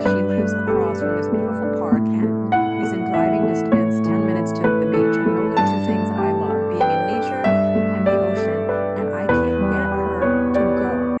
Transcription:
<<
  \new Staff \with { instrumentName = "Upright piano" } { \time 3/4 \key g \lydian \tempo 4 = 97 b'4 a'4. r8 | r4 fis''4 e''4 | cis''4. b'8 a'4 | a''2 g''4 |
e''4 d''2 | b'4. cis''8 d''4 | }
  \new Staff \with { instrumentName = "Upright piano" } { \time 3/4 \key g \lydian <g, d'>8 a8 g'8 d'8 a8 d'8 | a,8 a8 e'8 a8 e8 a8 | a,8 e8 e'8 a8 e8 a8 | g,8 a8 g'8 a'8 b'8 a'8 |
g,8 a8 g'8 a'8 b'8 a'8 | e,8 g8 g'8 b8 g'8 b8 | }
>>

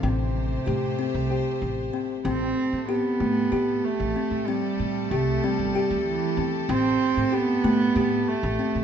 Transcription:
<<
  \new Staff \with { instrumentName = "String section" } { \time 7/8 \key a \minor \tempo 4 = 95 <a g' c''>2.~ <a g' c''>8 | <a g' a'>2.~ <a g' a'>8~ | <a g' a'>2.~ <a g' a'>8~ | <a g' a'>2.~ <a g' a'>8 | }
  \new Staff \with { instrumentName = "Kalimba" } { \time 7/8 \key a \minor c'4 g'8 c'8 g'4 c'8 | c'4 g'8 a8 g'4 c'8 | c'4 g'8 c'8 g'4 c'8 | c'4 g'8 a8 g'4 c'8 | }
  \new Staff \with { instrumentName = "Cello" } { \time 7/8 \key a \minor c2~ c8 r4 | c'4 b4. a4 | g4 a8 g4 e8. r16 | c'4 b4. a4 | }
  \new Staff \with { instrumentName = "Upright bass" } { \clef bass \time 7/8 \key a \minor a,,4 a,8 r16 c,8 r16 a,,8 r8 | a,,8 r16 a,8 r16 a,8 a,8 r16 a,,16 r16 a,16~ | a,16 r16 a,8 c,8 r16 g,,16 r16 d,8 r16 e,16 r16 | a,,8 r16 a,8 r16 a,8 a,8 r16 a,,16 r16 a,16 | }
>>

